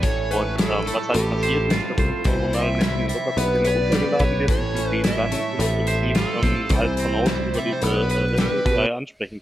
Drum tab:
HH |xxxxxxxx|xxxxxxxx|xxxxxxxx|xxxxxxxx|
SD |--o---o-|--o---o-|--o---o-|--o---o-|
BD |o------o|o------o|o------o|o------o|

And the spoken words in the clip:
Und ähm, was halt passiert ist, dass dieses neuronale Netz in den Docker-Container runtergeladen wird und du den dann im Prinzip ähm, halt von außen über diese äh, REST-API ansprechen